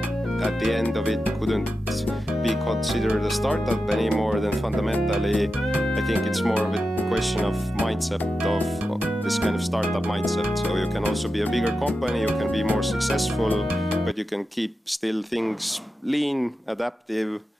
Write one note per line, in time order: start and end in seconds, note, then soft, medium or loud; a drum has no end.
0.00 0.59 A#1 medium
0.00 high bongo medium
0.00 high timbale medium
0.00 maracas medium
0.04 0.26 C#4 medium
0.04 0.27 C#5 loud
0.04 high conga soft
0.04 claves medium
0.23 0.52 G#3 medium
0.23 0.46 A#3 medium
0.23 0.52 C4 medium
0.23 0.53 C#4 medium
0.23 0.53 F4 medium
0.23 0.47 A#4 medium
0.23 high bongo soft
0.23 high conga soft
0.44 0.66 C4 medium
0.44 0.67 C5 medium
0.44 high bongo medium
0.44 high conga medium
0.44 high timbale medium
0.44 low timbale medium
0.44 maracas medium
0.64 1.22 D#2 medium
0.64 0.85 G#3 medium
0.64 0.85 C4 medium
0.64 1.46 C#4 medium
0.64 0.86 C#4 medium
0.64 0.86 F4 medium
0.64 1.47 C#5 loud
0.64 high timbale medium
0.64 claves medium
0.64 maracas soft
0.85 high bongo medium
0.85 high conga soft
0.85 maracas medium
1.06 1.34 G3 medium
1.06 1.34 A#3 medium
1.06 1.35 C#4 medium
1.06 1.35 F4 medium
1.06 high bongo soft
1.06 high conga soft
1.06 high timbale medium
1.06 maracas medium
1.26 2.22 G#1 medium
1.26 high bongo medium
1.26 low bongo medium
1.26 high conga medium
1.26 high timbale medium
1.26 low timbale medium
1.26 claves medium
1.26 maracas medium
1.46 1.67 G3 loud
1.46 1.67 A#3 medium
1.46 1.67 C#4 medium
1.46 1.67 F4 loud
1.46 high bongo soft
1.46 high conga medium
1.46 maracas soft
1.66 high bongo medium
1.66 high timbale medium
1.66 maracas medium
1.87 2.15 G3 medium
1.87 2.15 A#3 medium
1.87 2.16 C4 medium
1.87 2.16 D#4 medium
1.87 high bongo soft
1.87 high conga soft
1.87 high timbale medium
1.87 claves medium
1.87 maracas medium
2.07 2.17 C#3 medium
2.07 2.17 C#4 medium
2.07 high bongo medium
2.07 high conga medium
2.07 low timbale medium
2.07 maracas medium
2.27 2.85 D#2 medium
2.27 2.90 D#3 medium
2.27 2.56 G3 medium
2.27 2.56 A#3 medium
2.27 2.57 C4 medium
2.27 2.91 D#4 medium
2.27 2.57 D#4 medium
2.27 high timbale medium
2.27 maracas soft
2.48 high bongo medium
2.48 high conga soft
2.48 high timbale medium
2.48 claves medium
2.48 maracas medium
2.68 2.97 G3 medium
2.68 2.97 A#3 medium
2.68 2.97 C4 medium
2.68 2.97 D#4 medium
2.68 high bongo soft
2.68 high conga soft
2.88 3.85 G#1 medium
2.88 3.09 G3 medium
2.88 3.09 G4 loud
2.88 high bongo medium
2.88 low bongo medium
2.88 high conga soft
2.88 high timbale medium
2.88 low timbale medium
2.88 maracas medium
3.09 3.38 G3 medium
3.09 4.49 G#3 medium
3.09 3.38 A#3 medium
3.09 3.39 C4 medium
3.09 3.38 D#4 medium
3.09 4.49 G#4 loud
3.09 high bongo soft
3.09 high conga medium
3.09 high timbale medium
3.09 maracas soft
3.30 high bongo medium
3.30 high conga soft
3.30 high timbale medium
3.30 claves medium
3.30 maracas medium
3.50 3.79 G3 medium
3.50 3.79 A#3 medium
3.50 3.79 C4 medium
3.50 3.80 D#4 medium
3.50 high bongo soft
3.50 high conga soft
3.50 maracas soft
3.70 high bongo medium
3.70 high conga medium
3.70 high timbale medium
3.70 low timbale medium
3.70 maracas medium
3.91 4.48 D#2 medium
3.91 4.20 G3 medium
3.91 4.20 A#3 medium
3.91 4.20 C4 medium
3.91 4.20 D#4 loud
3.91 high timbale medium
3.91 claves medium
3.91 maracas soft
4.11 high bongo medium
4.11 high conga soft
4.11 high timbale medium
4.11 maracas medium
4.31 4.60 G3 medium
4.31 4.60 A#3 medium
4.31 4.61 C4 medium
4.31 4.61 D#4 medium
4.31 high bongo soft
4.31 high conga medium
4.31 high timbale medium
4.52 5.49 C#2 medium
4.52 high bongo medium
4.52 low bongo medium
4.52 high conga medium
4.52 low timbale medium
4.52 claves medium
4.52 maracas medium
4.72 4.93 G3 medium
4.72 4.93 A#3 medium
4.72 4.91 C4 medium
4.72 4.91 D#4 medium
4.72 high bongo soft
4.72 low conga medium
4.72 low timbale medium
4.72 maracas soft
4.92 5.32 F3 medium
4.92 5.21 G#3 medium
4.92 5.21 C4 medium
4.92 5.22 D#4 medium
4.92 5.22 F4 medium
4.92 5.31 F4 medium
4.92 high bongo medium
4.92 high conga soft
4.92 maracas medium
5.13 high bongo soft
5.13 high conga soft
5.13 high timbale loud
5.13 claves medium
5.13 maracas soft
5.33 5.63 G#3 medium
5.33 5.63 C4 medium
5.33 5.63 D#4 medium
5.33 5.63 G#4 medium
5.33 high bongo medium
5.33 high conga loud
5.33 low timbale medium
5.33 maracas medium
5.54 6.12 C#2 medium
5.54 6.38 C4 loud
5.54 6.37 C5 loud
5.54 high conga soft
5.54 high timbale medium
5.54 maracas soft
5.74 6.03 G#3 medium
5.74 6.03 C4 medium
5.74 6.04 D#4 medium
5.74 6.04 F4 medium
5.74 high bongo medium
5.74 high conga soft
5.74 low conga medium
5.74 high timbale medium
5.74 claves medium
5.74 maracas medium
5.95 high bongo soft
5.95 high conga soft
5.95 maracas soft
6.15 7.12 F#2 medium
6.15 6.44 G#3 medium
6.15 6.44 C4 medium
6.15 6.45 D#4 medium
6.15 6.45 F4 medium
6.15 high bongo medium
6.15 low bongo medium
6.15 high conga medium
6.15 high timbale medium
6.15 low timbale medium
6.15 maracas medium
6.36 6.56 A#3 medium
6.36 6.55 A#4 medium
6.36 high bongo soft
6.36 maracas soft
6.56 6.76 G#3 medium
6.56 6.85 A3 medium
6.56 6.85 C#4 medium
6.56 6.85 E4 medium
6.56 6.75 G#4 loud
6.56 6.85 G#4 medium
6.56 high bongo medium
6.56 high conga soft
6.56 high timbale medium
6.56 claves medium
6.56 maracas medium
6.76 7.96 F#3 medium
6.76 7.95 F#4 medium
6.76 high bongo soft
6.76 high conga soft
6.76 high timbale medium
6.76 maracas soft
6.96 7.26 A3 medium
6.96 7.26 C#4 medium
6.96 7.26 E4 medium
6.96 7.26 G#4 loud
6.96 high bongo medium
6.96 high conga medium
6.96 low timbale medium
6.96 maracas medium
7.17 7.75 B1 loud
7.17 high conga soft
7.17 high timbale medium
7.17 claves medium
7.17 maracas soft
7.37 7.67 A3 medium
7.37 7.67 C#4 medium
7.37 7.67 D#4 medium
7.37 7.67 F#4 medium
7.37 high bongo medium
7.37 high conga soft
7.37 high timbale medium
7.37 maracas medium
7.59 high bongo soft
7.59 high conga soft
7.59 maracas soft
7.79 8.75 E2 medium
7.79 8.08 A3 medium
7.79 8.08 C#4 medium
7.79 8.08 D#4 medium
7.79 8.08 F#4 medium
7.79 high bongo medium
7.79 low bongo medium
7.79 high conga medium
7.79 high timbale medium
7.79 low timbale medium
7.79 claves medium
7.79 maracas medium
8.00 high bongo soft
8.00 maracas soft
8.20 8.49 G#3 medium
8.20 8.49 B3 medium
8.20 8.49 D#4 medium
8.20 8.49 F#4 loud
8.20 high bongo medium
8.20 high conga soft
8.20 maracas medium
8.40 8.79 E3 medium
8.40 8.78 E4 medium
8.40 high bongo soft
8.40 high conga soft
8.40 high timbale medium
8.40 claves medium
8.40 maracas soft
8.60 8.89 G#3 medium
8.60 8.89 B3 medium
8.60 8.90 D#4 medium
8.60 8.90 F#4 medium
8.60 high bongo medium
8.60 high conga loud
8.60 low timbale medium
8.60 maracas medium
8.81 9.39 G#2 medium
8.81 high conga soft
8.81 high timbale medium
8.81 maracas soft
9.00 9.30 G#3 medium
9.00 9.30 B3 medium
9.00 9.21 B3 medium
9.00 9.30 D#4 medium
9.00 9.30 G#4 medium
9.00 9.22 B4 medium
9.00 high bongo medium
9.00 high conga soft
9.00 low conga medium
9.00 high timbale medium
9.00 claves medium
9.00 maracas medium
9.22 9.61 A#3 medium
9.22 9.61 A#4 medium
9.22 high bongo soft
9.22 high conga soft
9.22 maracas soft
9.41 10.38 F2 loud
9.41 9.70 G#3 medium
9.41 9.71 B3 medium
9.41 9.71 D#4 medium
9.41 9.71 F#4 medium
9.41 high bongo medium
9.41 low bongo medium
9.41 high conga medium
9.41 high timbale medium
9.41 low timbale medium
9.41 maracas medium
9.63 high bongo soft
9.63 maracas soft
9.83 10.12 G#3 medium
9.83 9.94 G#3 medium
9.83 10.12 B3 medium
9.83 10.12 D#4 medium
9.83 10.13 F4 medium
9.83 9.93 G#4 medium
9.83 high bongo medium
9.83 high conga soft
9.83 high timbale medium
9.83 claves medium
9.83 maracas medium
10.04 11.23 G#3 loud
10.04 11.23 G#4 loud
10.04 high bongo soft
10.04 high conga soft
10.04 high timbale medium
10.04 maracas soft
10.24 10.53 G#3 medium
10.24 10.53 B3 medium
10.24 10.53 D#4 medium
10.24 10.53 F4 medium
10.24 high bongo medium
10.24 high conga medium
10.24 low timbale medium
10.24 maracas medium
10.44 11.02 A#1 medium
10.44 high conga soft
10.44 high timbale medium
10.44 claves medium
10.44 maracas soft
10.64 10.93 G#3 medium
10.64 10.93 C4 medium
10.64 10.94 D4 medium
10.64 10.94 F4 medium
10.64 high bongo medium
10.64 high conga soft
10.64 high timbale medium
10.64 maracas medium
10.85 high bongo soft
10.85 high conga soft
10.85 maracas soft
11.05 12.01 D#2 medium
11.05 11.34 G#3 medium
11.05 11.34 C4 medium
11.05 11.35 D4 medium
11.05 11.35 F4 medium
11.05 high bongo medium
11.05 low bongo medium
11.05 high conga medium
11.05 high timbale medium
11.05 low timbale medium
11.05 claves medium
11.05 maracas medium
11.26 high bongo soft
11.26 maracas soft
11.45 11.85 F#3 medium
11.45 11.75 A#3 medium
11.45 11.75 C#4 medium
11.45 11.75 F4 medium
11.45 11.75 F#4 medium
11.45 11.86 F#4 medium
11.45 high bongo medium
11.45 high conga soft
11.45 maracas medium
11.67 high bongo soft
11.67 high conga soft
11.67 high timbale medium
11.67 claves medium
11.67 maracas soft
11.87 12.16 A#3 medium
11.87 12.16 C#4 medium
11.87 12.16 F4 medium
11.87 12.17 G#4 medium
11.87 high bongo medium
11.87 high conga loud
11.87 low timbale medium
11.87 maracas medium
12.07 12.65 D#2 medium
12.07 12.92 C#4 loud
12.07 12.93 C#5 loud
12.07 high conga soft
12.07 high timbale medium
12.07 maracas soft
12.27 12.57 A#3 medium
12.27 12.57 C#4 medium
12.27 12.57 F4 medium
12.27 12.57 F#4 medium
12.27 high bongo medium
12.27 high conga soft
12.27 low conga medium
12.27 high timbale medium
12.27 claves medium
12.27 maracas medium
12.48 high bongo soft
12.48 high conga soft
12.48 low conga medium
12.48 maracas soft
12.69 13.65 C2 medium
12.69 12.98 A#3 medium
12.69 12.98 C#4 medium
12.69 12.98 F4 medium
12.69 12.98 F#4 medium
12.69 high bongo medium
12.69 low bongo medium
12.69 high conga medium
12.69 high timbale medium
12.69 low timbale medium
12.69 maracas medium
12.89 13.11 A#3 medium
12.89 13.13 A#4 loud
12.89 high bongo soft
12.89 high conga medium
12.89 maracas soft
13.10 13.33 F#3 medium
13.10 13.39 A#3 medium
13.10 13.39 C4 medium
13.10 13.39 D#4 medium
13.10 13.39 F#4 medium
13.10 13.34 F#4 medium
13.10 high bongo medium
13.10 high conga soft
13.10 high timbale medium
13.10 claves medium
13.10 maracas medium
13.30 14.12 D#3 medium
13.30 14.12 D#4 medium
13.30 high bongo soft
13.30 high conga soft
13.30 high timbale medium
13.30 maracas soft
13.50 13.79 A#3 medium
13.50 13.79 C4 medium
13.50 13.80 D#4 medium
13.50 13.80 F#4 medium
13.50 high bongo medium
13.50 high conga medium
13.50 low timbale medium
13.50 maracas medium
13.70 14.12 F2 medium
13.70 high conga soft
13.70 high timbale loud
13.70 claves medium
13.70 maracas soft
13.90 14.12 A3 medium
13.90 14.12 C4 medium
13.90 14.12 D#4 medium
13.90 14.12 F4 loud
13.90 high bongo medium
13.90 high conga soft
13.90 high timbale medium
13.90 maracas medium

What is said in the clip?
at the end of it couldn't be considered a startup anymore, then fundamentally, I think it's more of a question of mindset of this kind of startup mindset. So you can also be a bigger company, you can be more successful, but you can keep still things lean, adaptive,